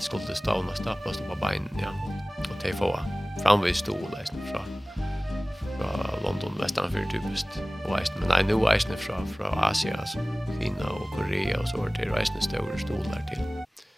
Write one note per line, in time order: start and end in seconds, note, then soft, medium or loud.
0.00 0.32 D2 medium
0.00 0.13 D5 medium
0.11 0.22 D3 medium
0.11 0.23 G3 medium
0.11 0.23 A#3 medium
0.11 0.23 D4 medium
0.11 0.23 G4 medium
0.11 0.47 D#5 medium
0.44 0.96 G1 medium
0.44 0.65 D3 medium
0.44 0.65 G3 medium
0.44 0.65 A#3 medium
0.44 0.66 D4 medium
0.44 0.66 G4 medium
0.44 0.98 D5 medium
0.78 0.88 D3 medium
0.78 0.89 G3 medium
0.78 0.89 A#3 loud
0.78 0.89 D4 loud
0.78 0.89 G4 loud
1.00 1.59 D5 medium
1.08 1.60 D2 medium
1.08 1.29 D3 medium
1.08 1.29 G3 medium
1.08 1.30 A#3 medium
1.08 1.30 D4 medium
1.08 1.30 G4 medium
1.42 1.53 D3 medium
1.42 1.53 G3 medium
1.42 1.53 A#3 medium
1.42 1.53 D4 medium
1.42 1.53 G4 medium
1.73 2.25 G1 medium
1.73 1.94 D3 medium
1.73 1.94 G3 medium
1.73 1.94 A#3 medium
1.73 1.94 D4 medium
1.73 1.94 G4 medium
1.73 2.05 A5 loud
2.05 2.16 D3 medium
2.05 2.17 G3 medium
2.05 2.17 A#3 medium
2.05 2.17 D4 medium
2.05 2.17 G4 medium
2.05 2.27 G5 medium
2.28 2.69 D5 medium
2.38 2.90 D2 medium
2.38 2.58 D3 medium
2.38 2.58 G3 medium
2.38 2.59 A#3 medium
2.38 2.59 D4 medium
2.38 2.59 G4 medium
2.71 2.81 D3 medium
2.71 2.82 G3 medium
2.71 2.82 A#3 medium
2.71 2.82 D4 medium
2.71 2.82 G4 loud
2.71 3.05 F5 medium
3.02 3.54 G1 medium
3.02 3.24 D3 medium
3.02 3.24 G3 medium
3.02 3.24 A#3 medium
3.02 3.24 D4 medium
3.06 3.25 G4 medium
3.06 3.38 G5 medium
3.36 3.46 D3 medium
3.36 3.46 G3 medium
3.36 3.47 A#3 medium
3.36 3.47 D4 loud
3.36 3.47 G4 medium
3.36 3.55 D#5 medium
3.59 3.90 D5 medium
3.68 4.20 D2 medium
3.68 3.88 D3 medium
3.68 3.88 G3 medium
3.68 3.88 A#3 medium
3.68 3.88 D4 medium
3.68 3.89 G4 medium
3.89 4.01 D#5 medium
3.99 4.10 D3 medium
3.99 4.11 G3 medium
3.99 4.11 A#3 medium
3.99 4.11 D4 medium
3.99 4.11 G4 medium
4.04 4.20 F5 medium
4.24 4.29 F5 medium
4.32 4.84 C2 medium
4.32 4.53 C3 medium
4.32 4.53 G3 medium
4.32 4.53 C4 medium
4.32 4.53 D#4 medium
4.32 4.53 G4 medium
4.36 4.65 D#5 medium
4.65 4.76 C3 medium
4.65 4.76 G3 medium
4.65 4.76 C4 medium
4.65 4.76 D#4 medium
4.65 4.76 G4 medium
4.87 4.92 F5 medium
4.96 5.48 G1 medium
4.96 5.17 C3 medium
4.96 5.17 G3 medium
4.96 5.17 C4 medium
4.96 5.17 D#4 medium
4.96 5.18 G4 medium
5.00 5.21 G5 medium
5.23 5.41 D#5 medium
5.29 5.40 C3 medium
5.29 5.40 G3 medium
5.29 5.40 C4 medium
5.29 5.41 D#4 medium
5.29 5.41 G4 medium
5.45 5.63 D5 medium
5.61 6.13 C2 medium
5.61 5.82 C3 medium
5.61 5.82 G3 medium
5.61 5.82 C4 medium
5.61 5.83 D#4 medium
5.61 5.82 G4 medium
5.65 5.94 C5 medium
5.94 6.05 C3 medium
5.94 6.05 G3 medium
5.94 6.05 C4 loud
5.94 6.05 D#4 medium
5.94 6.05 G4 medium
5.98 6.44 D#5 medium
6.26 6.78 G1 medium
6.26 6.46 C3 medium
6.26 6.46 G3 medium
6.26 6.47 C4 medium
6.26 6.47 D#4 medium
6.26 6.47 G4 medium
6.58 6.69 C3 medium
6.58 6.69 G3 medium
6.58 6.70 C4 medium
6.58 6.70 D#4 loud
6.58 6.70 G4 medium
6.89 7.42 G1 medium
6.89 7.11 D3 medium
6.89 7.11 G3 medium
6.89 7.11 A#3 medium
6.89 7.11 D4 medium
6.89 7.11 G4 medium
6.95 7.26 A5 medium
7.22 7.33 D3 medium
7.22 7.34 G3 medium
7.22 7.34 A#3 medium
7.22 7.34 D4 loud
7.22 7.34 G4 medium
7.22 7.43 G5 medium
7.46 9.15 D5 medium
7.55 8.07 D2 medium
7.55 7.75 D3 medium
7.55 7.76 G3 medium
7.55 7.76 A#3 medium
7.55 7.76 D4 medium
7.55 7.76 G4 medium
7.88 7.99 D3 medium
7.88 7.99 G3 medium
7.88 7.99 A#3 medium
7.88 7.99 D4 medium
7.88 7.99 G4 medium
8.20 8.46 G1 medium
8.20 8.41 D3 medium
8.20 8.41 G3 medium
8.20 8.41 A#3 medium
8.20 8.41 D4 medium
8.20 8.41 G4 medium
8.53 8.80 A#1 medium
8.53 8.63 D3 medium
8.53 8.64 G3 medium
8.53 8.64 A#3 medium
8.53 8.64 D4 medium
8.53 8.64 G4 medium
8.85 9.12 C2 medium
8.85 9.06 D3 medium
8.85 9.06 G3 medium
8.85 9.06 A#3 medium
8.85 9.06 D4 medium
8.85 9.06 G4 medium
9.16 9.44 D2 medium
9.16 9.29 D3 medium
9.16 9.29 G3 medium
9.16 9.29 A#3 medium
9.16 9.29 D4 medium
9.16 9.29 G4 medium
9.50 10.02 D#2 medium
9.50 9.70 D#3 medium
9.50 9.70 G3 medium
9.50 9.70 A#3 medium
9.50 9.71 D4 medium
9.50 9.71 G4 medium
9.50 9.81 A5 medium
9.82 9.93 D#3 medium
9.82 9.93 G3 medium
9.82 9.93 A#3 medium
9.82 9.93 D4 medium
9.82 9.93 G4 loud
9.82 10.16 G5 medium
10.14 10.66 A#1 medium
10.14 10.34 D#3 medium
10.14 10.35 G3 medium
10.14 10.35 A#3 medium
10.14 10.35 D4 medium
10.14 10.35 G4 medium
10.14 10.46 D5 medium
10.46 10.57 D#3 medium
10.46 10.58 G3 medium
10.46 10.58 A#3 medium
10.46 10.58 D4 medium
10.46 10.58 G4 medium
10.46 10.78 D#5 medium
10.78 11.31 D2 medium
10.78 10.99 D3 medium
10.78 10.99 A3 medium
10.78 10.99 C4 medium
10.78 10.99 F#4 medium
10.78 10.99 A4 medium
10.78 11.13 C6 loud
11.12 11.23 D3 medium
11.12 11.23 A3 medium
11.12 11.23 C4 medium
11.12 11.23 F#4 loud
11.12 11.23 A4 medium
11.12 11.42 A5 loud
11.44 11.71 A#1 medium
11.44 11.64 D3 medium
11.44 11.64 A3 medium
11.44 11.64 C4 medium
11.44 11.65 F#4 medium
11.44 11.65 A4 medium
11.44 11.78 F5 medium
11.75 12.03 A1 medium
11.75 11.87 D3 medium
11.75 11.87 A3 medium
11.75 11.87 C4 medium
11.75 11.88 F#4 medium
11.75 11.88 A4 medium
11.75 12.07 F#5 medium
12.08 12.60 G1 medium
12.08 12.29 D3 medium
12.08 12.28 G3 medium
12.08 12.29 A#3 medium
12.08 12.29 D4 medium
12.08 12.29 G4 medium
12.08 12.43 A5 loud
12.40 12.51 D3 medium
12.40 12.52 G3 medium
12.40 12.52 A#3 loud
12.40 12.52 D4 medium
12.40 12.52 G4 medium
12.40 12.61 G5 medium
12.63 12.95 C5 medium
12.71 13.25 D2 medium
12.71 12.92 D3 medium
12.71 12.93 G3 medium
12.71 12.93 A#3 medium
12.71 12.93 D4 medium
12.71 12.93 G4 medium
12.94 13.07 D5 medium
13.04 13.16 D3 medium
13.04 13.16 G3 medium
13.04 13.16 A#3 loud
13.04 13.16 D4 medium
13.04 13.16 G4 medium
13.04 13.24 G5 medium
13.26 13.65 F#5 medium
13.37 13.65 D2 medium
13.37 13.58 D3 medium
13.37 13.58 A3 medium
13.37 13.58 C4 medium
13.37 13.58 F#4 medium
13.37 13.58 A4 medium